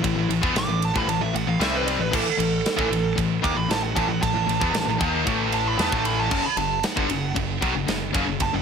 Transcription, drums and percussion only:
0, 0, Header, 1, 2, 480
1, 0, Start_track
1, 0, Tempo, 523104
1, 33, Time_signature, 4, 2, 24, 8
1, 7906, End_track
2, 0, Start_track
2, 0, Title_t, "Drums"
2, 38, Note_on_c, 9, 36, 101
2, 40, Note_on_c, 9, 51, 95
2, 130, Note_off_c, 9, 36, 0
2, 132, Note_off_c, 9, 51, 0
2, 281, Note_on_c, 9, 51, 68
2, 373, Note_off_c, 9, 51, 0
2, 396, Note_on_c, 9, 36, 107
2, 488, Note_off_c, 9, 36, 0
2, 513, Note_on_c, 9, 51, 94
2, 518, Note_on_c, 9, 38, 110
2, 605, Note_off_c, 9, 51, 0
2, 610, Note_off_c, 9, 38, 0
2, 755, Note_on_c, 9, 51, 71
2, 847, Note_off_c, 9, 51, 0
2, 878, Note_on_c, 9, 36, 104
2, 969, Note_off_c, 9, 36, 0
2, 998, Note_on_c, 9, 51, 97
2, 1090, Note_off_c, 9, 51, 0
2, 1245, Note_on_c, 9, 51, 70
2, 1337, Note_off_c, 9, 51, 0
2, 1478, Note_on_c, 9, 51, 99
2, 1483, Note_on_c, 9, 38, 111
2, 1570, Note_off_c, 9, 51, 0
2, 1575, Note_off_c, 9, 38, 0
2, 1723, Note_on_c, 9, 51, 77
2, 1814, Note_off_c, 9, 51, 0
2, 1958, Note_on_c, 9, 36, 111
2, 1963, Note_on_c, 9, 49, 101
2, 2050, Note_off_c, 9, 36, 0
2, 2055, Note_off_c, 9, 49, 0
2, 2202, Note_on_c, 9, 51, 74
2, 2294, Note_off_c, 9, 51, 0
2, 2439, Note_on_c, 9, 51, 103
2, 2444, Note_on_c, 9, 38, 111
2, 2531, Note_off_c, 9, 51, 0
2, 2535, Note_off_c, 9, 38, 0
2, 2557, Note_on_c, 9, 36, 107
2, 2649, Note_off_c, 9, 36, 0
2, 2687, Note_on_c, 9, 51, 76
2, 2778, Note_off_c, 9, 51, 0
2, 2917, Note_on_c, 9, 36, 93
2, 2924, Note_on_c, 9, 51, 97
2, 3009, Note_off_c, 9, 36, 0
2, 3015, Note_off_c, 9, 51, 0
2, 3157, Note_on_c, 9, 36, 97
2, 3165, Note_on_c, 9, 51, 69
2, 3249, Note_off_c, 9, 36, 0
2, 3256, Note_off_c, 9, 51, 0
2, 3401, Note_on_c, 9, 51, 90
2, 3406, Note_on_c, 9, 38, 109
2, 3493, Note_off_c, 9, 51, 0
2, 3498, Note_off_c, 9, 38, 0
2, 3638, Note_on_c, 9, 36, 114
2, 3642, Note_on_c, 9, 51, 77
2, 3730, Note_off_c, 9, 36, 0
2, 3734, Note_off_c, 9, 51, 0
2, 3879, Note_on_c, 9, 36, 93
2, 3881, Note_on_c, 9, 51, 108
2, 3970, Note_off_c, 9, 36, 0
2, 3973, Note_off_c, 9, 51, 0
2, 4122, Note_on_c, 9, 51, 70
2, 4214, Note_off_c, 9, 51, 0
2, 4234, Note_on_c, 9, 36, 109
2, 4326, Note_off_c, 9, 36, 0
2, 4353, Note_on_c, 9, 51, 95
2, 4358, Note_on_c, 9, 38, 110
2, 4445, Note_off_c, 9, 51, 0
2, 4450, Note_off_c, 9, 38, 0
2, 4595, Note_on_c, 9, 36, 113
2, 4595, Note_on_c, 9, 51, 73
2, 4686, Note_off_c, 9, 36, 0
2, 4686, Note_off_c, 9, 51, 0
2, 4834, Note_on_c, 9, 51, 93
2, 4835, Note_on_c, 9, 36, 116
2, 4925, Note_off_c, 9, 51, 0
2, 4926, Note_off_c, 9, 36, 0
2, 5069, Note_on_c, 9, 51, 68
2, 5161, Note_off_c, 9, 51, 0
2, 5313, Note_on_c, 9, 51, 95
2, 5318, Note_on_c, 9, 38, 112
2, 5405, Note_off_c, 9, 51, 0
2, 5409, Note_off_c, 9, 38, 0
2, 5436, Note_on_c, 9, 36, 112
2, 5528, Note_off_c, 9, 36, 0
2, 5552, Note_on_c, 9, 51, 84
2, 5644, Note_off_c, 9, 51, 0
2, 5790, Note_on_c, 9, 57, 105
2, 5793, Note_on_c, 9, 36, 119
2, 5882, Note_off_c, 9, 57, 0
2, 5885, Note_off_c, 9, 36, 0
2, 6029, Note_on_c, 9, 51, 73
2, 6121, Note_off_c, 9, 51, 0
2, 6271, Note_on_c, 9, 51, 109
2, 6276, Note_on_c, 9, 38, 122
2, 6363, Note_off_c, 9, 51, 0
2, 6367, Note_off_c, 9, 38, 0
2, 6395, Note_on_c, 9, 36, 96
2, 6487, Note_off_c, 9, 36, 0
2, 6511, Note_on_c, 9, 51, 80
2, 6602, Note_off_c, 9, 51, 0
2, 6754, Note_on_c, 9, 51, 111
2, 6756, Note_on_c, 9, 36, 103
2, 6846, Note_off_c, 9, 51, 0
2, 6847, Note_off_c, 9, 36, 0
2, 6995, Note_on_c, 9, 36, 105
2, 6995, Note_on_c, 9, 51, 66
2, 7087, Note_off_c, 9, 36, 0
2, 7087, Note_off_c, 9, 51, 0
2, 7233, Note_on_c, 9, 51, 96
2, 7237, Note_on_c, 9, 38, 108
2, 7325, Note_off_c, 9, 51, 0
2, 7329, Note_off_c, 9, 38, 0
2, 7474, Note_on_c, 9, 36, 115
2, 7479, Note_on_c, 9, 51, 80
2, 7566, Note_off_c, 9, 36, 0
2, 7571, Note_off_c, 9, 51, 0
2, 7708, Note_on_c, 9, 51, 106
2, 7712, Note_on_c, 9, 36, 93
2, 7800, Note_off_c, 9, 51, 0
2, 7804, Note_off_c, 9, 36, 0
2, 7906, End_track
0, 0, End_of_file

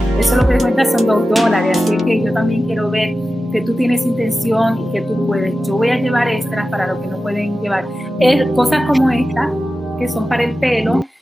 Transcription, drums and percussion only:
0, 0, Header, 1, 2, 480
1, 0, Start_track
1, 0, Tempo, 759494
1, 1340, Time_signature, 4, 2, 24, 8
1, 6965, End_track
2, 0, Start_track
2, 0, Title_t, "Drums"
2, 142, Note_on_c, 9, 46, 58
2, 206, Note_off_c, 9, 46, 0
2, 261, Note_on_c, 9, 36, 92
2, 324, Note_off_c, 9, 36, 0
2, 379, Note_on_c, 9, 42, 64
2, 442, Note_off_c, 9, 42, 0
2, 621, Note_on_c, 9, 42, 76
2, 685, Note_off_c, 9, 42, 0
2, 859, Note_on_c, 9, 38, 117
2, 860, Note_on_c, 9, 42, 63
2, 922, Note_off_c, 9, 38, 0
2, 923, Note_off_c, 9, 42, 0
2, 1100, Note_on_c, 9, 42, 53
2, 1101, Note_on_c, 9, 46, 68
2, 1163, Note_off_c, 9, 42, 0
2, 1164, Note_off_c, 9, 46, 0
2, 1180, Note_on_c, 9, 42, 54
2, 1243, Note_off_c, 9, 42, 0
2, 1260, Note_on_c, 9, 42, 53
2, 1323, Note_off_c, 9, 42, 0
2, 6965, End_track
0, 0, End_of_file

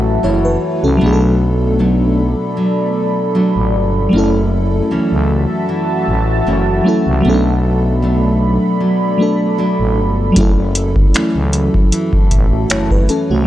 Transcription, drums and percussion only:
0, 0, Header, 1, 2, 480
1, 0, Start_track
1, 0, Key_signature, 3, "minor"
1, 0, Tempo, 779221
1, 623, Time_signature, 4, 2, 24, 8
1, 8293, End_track
2, 0, Start_track
2, 0, Title_t, "Drums"
2, 6383, Note_on_c, 9, 42, 66
2, 6384, Note_on_c, 9, 36, 98
2, 6445, Note_off_c, 9, 42, 0
2, 6446, Note_off_c, 9, 36, 0
2, 6623, Note_on_c, 9, 42, 79
2, 6685, Note_off_c, 9, 42, 0
2, 6751, Note_on_c, 9, 36, 104
2, 6812, Note_off_c, 9, 36, 0
2, 6865, Note_on_c, 9, 42, 61
2, 6873, Note_on_c, 9, 26, 93
2, 6926, Note_off_c, 9, 42, 0
2, 6935, Note_off_c, 9, 26, 0
2, 7103, Note_on_c, 9, 42, 57
2, 7165, Note_off_c, 9, 42, 0
2, 7234, Note_on_c, 9, 36, 85
2, 7295, Note_off_c, 9, 36, 0
2, 7345, Note_on_c, 9, 42, 69
2, 7407, Note_off_c, 9, 42, 0
2, 7471, Note_on_c, 9, 36, 90
2, 7532, Note_off_c, 9, 36, 0
2, 7584, Note_on_c, 9, 42, 53
2, 7586, Note_on_c, 9, 36, 78
2, 7645, Note_off_c, 9, 42, 0
2, 7647, Note_off_c, 9, 36, 0
2, 7823, Note_on_c, 9, 42, 58
2, 7831, Note_on_c, 9, 26, 100
2, 7885, Note_off_c, 9, 42, 0
2, 7893, Note_off_c, 9, 26, 0
2, 7951, Note_on_c, 9, 36, 85
2, 8012, Note_off_c, 9, 36, 0
2, 8064, Note_on_c, 9, 42, 60
2, 8125, Note_off_c, 9, 42, 0
2, 8293, End_track
0, 0, End_of_file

